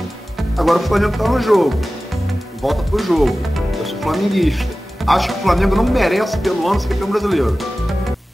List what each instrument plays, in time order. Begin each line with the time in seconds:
Already playing: grand piano A3 D4 F#4 C#5
0.10 closed hi-hat
0.28 analog synth bass A1, closed hi-hat
0.39 analog synth bass A1, clean electric guitar A3, kick, closed hi-hat
0.57 closed hi-hat
0.68 clean electric guitar C#4, snare, clap, closed hi-hat
0.85 analog synth bass F#1, kick, closed hi-hat
0.96 analog synth bass G1, muted clean electric guitar stroke, kick, closed hi-hat
1.14 analog synth bass A1, clean electric guitar B3, closed hi-hat
1.25 analog synth bass B1, grand piano A3 D4 F#4 B4, clean electric guitar B3, kick, closed hi-hat
1.43 snare, closed hi-hat
1.54 muted clean electric guitar stroke, closed hi-hat
1.72 analog synth bass D2, clean electric guitar A3, kick, closed hi-hat
1.83 muted clean electric guitar stroke, snare, clap, closed hi-hat
2.00 closed hi-hat
2.12 analog synth bass F#2, clean electric guitar B3, kick, open hi-hat
2.29 clean electric guitar B3, closed hi-hat
2.41 closed hi-hat
2.59 analog synth bass F#1, closed hi-hat
2.70 analog synth bass F#1, clean electric guitar A3, kick, closed hi-hat
2.87 kick, closed hi-hat
2.99 muted clean electric guitar stroke, snare, clap, closed hi-hat
3.16 analog synth bass E1, closed hi-hat
3.27 analog synth bass C#2, clean electric guitar B3, kick, open hi-hat
3.45 analog synth bass D2, clean electric guitar A3, closed hi-hat
3.56 analog synth bass E1, grand piano G3 D4 E4 B4, clean electric guitar E4, kick, closed hi-hat
3.74 snare, closed hi-hat
3.85 muted clean electric guitar stroke, closed hi-hat
4.03 analog synth bass G1, clean electric guitar D4, closed hi-hat
4.14 clean electric guitar D4, snare, clap, closed hi-hat
4.31 muted clean electric guitar stroke, closed hi-hat
4.43 analog synth bass B1, kick, closed hi-hat
4.60 clean electric guitar B3, snare, closed hi-hat
4.72 closed hi-hat
4.89 analog synth bass B1, closed hi-hat
5.01 analog synth bass B1, clean electric guitar A3, kick, closed hi-hat
5.18 closed hi-hat
5.29 clean electric guitar B3, grand piano D5 G5, snare, clap, closed hi-hat
5.47 analog synth bass G1, kick, closed hi-hat
5.58 analog synth bass E1, grand piano B4 E5, muted clean electric guitar stroke, kick, closed hi-hat
5.76 analog synth bass F#1, clean electric guitar G3, grand piano A4 D5, closed hi-hat
5.87 analog synth bass G1, grand piano G3 D4 F#4 B4, clean electric guitar G3, kick, closed hi-hat
6.04 snare, closed hi-hat
6.16 muted clean electric guitar stroke, closed hi-hat
6.33 analog synth bass A1, clean electric guitar A3, kick, closed hi-hat
6.45 muted clean electric guitar stroke, snare, clap, closed hi-hat
6.62 closed hi-hat
6.74 analog synth bass B1, clean electric guitar B3, kick, closed hi-hat
6.91 clean electric guitar B3, snare, closed hi-hat
7.03 closed hi-hat
7.20 analog synth bass D2, closed hi-hat
7.31 analog synth bass D2, clean electric guitar A3, kick, closed hi-hat
7.49 kick, closed hi-hat
7.60 grand piano F#4 B4 D6, muted clean electric guitar stroke, snare, clap, closed hi-hat
7.78 analog synth bass A1, closed hi-hat
7.89 analog synth bass B1, clean electric guitar G3, grand piano G4 C#5, kick, closed hi-hat
8.07 analog synth bass C#2, clean electric guitar B3, grand piano F#4 B4, closed hi-hat